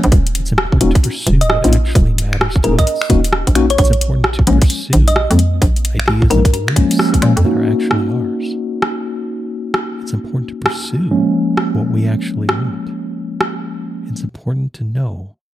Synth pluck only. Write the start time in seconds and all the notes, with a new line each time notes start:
1.41 D#5
1.50 D#5
2.64 A#4
2.79 D#5
3.70 C#5
3.79 C#5
5.08 D#5
5.16 D#5
6.31 A#4